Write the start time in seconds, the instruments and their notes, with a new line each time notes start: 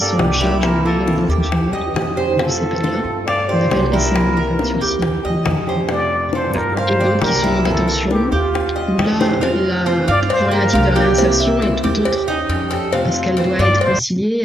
Already playing: upright bass G2, nylon-string guitar D4 G4, muted trumpet A4, cuban tres D5
0.00 nylon-string guitar A#3
0.18 upright bass C2, nylon-string guitar F3 A#3 D4 G4, muted trumpet G4, high bongo, low bongo
0.41 nylon-string guitar F3 A#3 D4 G4, cuban tres E4
0.63 nylon-string guitar C3 E3 A#3 C4 E4, muted trumpet A#4, high bongo
0.85 cuban tres A#3, muted trumpet A4, high bongo
1.06 nylon-string guitar C3 E3 A#3 C4 E4, high bongo
1.28 upright bass D#2, nylon-string guitar A#3 C4 E4, cuban tres G4, muted trumpet G4, high bongo
1.50 muted nylon-string guitar stroke, high bongo
1.72 upright bass D#2, nylon-string guitar G3 C#4 G4, cuban tres D#5
1.94 upright bass F2, nylon-string guitar D#3 G3 C#4 G4, high bongo, low bongo
2.16 nylon-string guitar G3 C#4 G4, cuban tres C5, high bongo
2.38 nylon-string guitar C3 A3 C4 F4, muted trumpet A4, high bongo
2.82 nylon-string guitar C3 E3 A3 C4 F4, cuban tres A4, high bongo
3.04 upright bass G2, nylon-string guitar A3 C4 F4
3.26 muted trumpet D5, cuban tres F5, muted nylon-string guitar stroke, high bongo
3.48 nylon-string guitar A#3 D4 G4, muted trumpet C5, cuban tres D5
3.70 upright bass C2, nylon-string guitar F3 A#3 D4 G4, high bongo, low bongo
3.91 nylon-string guitar F3 A#3 D4 G4, cuban tres E4, muted trumpet A#4
4.15 nylon-string guitar C3 E3 A#3 C4 E4, high bongo
4.37 cuban tres A#4, high bongo
4.59 nylon-string guitar C3 E3 A#3 C4 E4, high bongo
4.80 upright bass D#2, nylon-string guitar A#3 C4 E4, cuban tres G4, high bongo
5.02 muted nylon-string guitar stroke, high bongo
5.23 upright bass D#2, nylon-string guitar G3 C#4 G4, cuban tres D#5
5.45 upright bass F2, nylon-string guitar D#3 G3 C#4 G4, high bongo, low bongo
5.67 nylon-string guitar G3 C#4 G4, cuban tres C5, high bongo
5.89 nylon-string guitar C3 A3 C4 F4, muted trumpet D5, high bongo
6.33 nylon-string guitar C3 E3 A3 C4 F4, cuban tres A4, muted trumpet C5, high bongo
6.55 upright bass G2, nylon-string guitar A3 C4 F4, muted trumpet A#4
6.77 muted trumpet C5, cuban tres F5, muted nylon-string guitar stroke, high bongo
6.99 nylon-string guitar A#3 D4 G4, cuban tres D5
7.22 upright bass C2, nylon-string guitar F3 A#3 D4 G4, muted trumpet A#4, high bongo, low bongo
7.42 nylon-string guitar F3 A#3 D4 G4, cuban tres E4
7.65 nylon-string guitar C3 E3 A#3 C4 E4, muted trumpet A4, high bongo
7.88 cuban tres A#4, high bongo
8.10 nylon-string guitar C3 E3 A#3 C4 E4, muted trumpet G4, high bongo
8.31 upright bass D#2, nylon-string guitar A#3 C4 E4, muted trumpet F4, cuban tres G4, high bongo
8.53 muted nylon-string guitar stroke, high bongo
8.75 nylon-string guitar G3 C#4 G4, cuban tres D#5
8.97 upright bass F2, nylon-string guitar D#3 G3 C#4 G4, high bongo, low bongo
9.20 nylon-string guitar G3 C#4 G4, cuban tres C5, high bongo
9.41 nylon-string guitar C3 A3 C4 F4, cuban tres F4, cowbell
9.85 nylon-string guitar C3 E3 A3 C4 F4, cuban tres C5, cowbell
10.08 upright bass G2, nylon-string guitar A3 C4 F4, cuban tres F4, muted trumpet D5, cowbell
10.29 muted trumpet C5, muted nylon-string guitar stroke, cowbell
10.51 nylon-string guitar A#3 D4 G4, cuban tres A#4, muted trumpet A#4
10.72 upright bass C2, nylon-string guitar F3 A#3 D4 G4, cuban tres F4, cowbell
10.95 nylon-string guitar F3 A#3 D4 G4, cuban tres G4, muted trumpet G4, cowbell
11.18 nylon-string guitar C3 E3 A#3 C4 E4, cowbell
11.40 cuban tres E5
11.61 nylon-string guitar C3 E3 A#3 C4 E4, cowbell
11.83 upright bass D#2, nylon-string guitar A#3 C4 E4, cuban tres G4, cowbell
12.05 muted nylon-string guitar stroke, cowbell
12.27 nylon-string guitar G3 C#4 G4, cuban tres D#4
12.49 upright bass F2, nylon-string guitar D#3 G3 C#4 G4, cowbell
12.71 nylon-string guitar G3 C#4 G4, cuban tres A4, cowbell
12.93 nylon-string guitar C3 A3 C4 F4, cuban tres F4, cowbell
13.37 nylon-string guitar C3 E3 A3 C4 F4, cuban tres C5, cowbell
13.59 upright bass G2, nylon-string guitar A3 C4 F4, cuban tres F4, muted trumpet D5, cowbell
13.81 muted trumpet C5, muted nylon-string guitar stroke, cowbell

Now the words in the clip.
sont en charge de veiller au bon fonctionnement de, ces peines-là, qu'on appelle SME, en fait, sursis avec mise à l'épreuve. D'accord. Et d'autres qui sont en détention où là, la problématique de la réinsertion est tout autre. parce qu'elle doit être conciliée